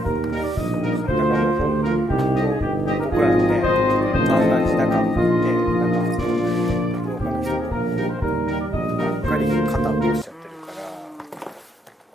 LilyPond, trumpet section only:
\new Staff \with { instrumentName = "Trumpet section" } { \time 2/4 \key ees \major \tempo 4 = 118 bes'8. d''16 ees''8. bes'16 | c''4. bes'8 | g'8. aes'16 g'8 g'16 bes'16 | aes'8. bes'16 c''8. d''16 |
c''8 a'4 g'8 | f'2~ | f'4 r8 f'16 aes'16 | g'8. aes'16 bes'8. c''16 |
bes'8. d''16 ees''8. bes'16 | c''4. bes'8 | }